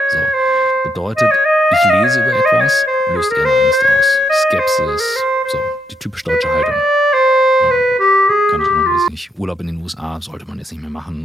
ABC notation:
X:1
M:2/4
L:1/16
Q:1/4=106
K:Cphr
V:1 name="Clarinet"
d2 c4 z2 | e d e2 f e d2 | c e d2 c2 A B | c2 d4 e2 |
c2 A B c2 c2 | [K:Cm] z4 =B c3/2 e/2 d- | d2 c4 =B2 | G2 A2 G2 F2 |]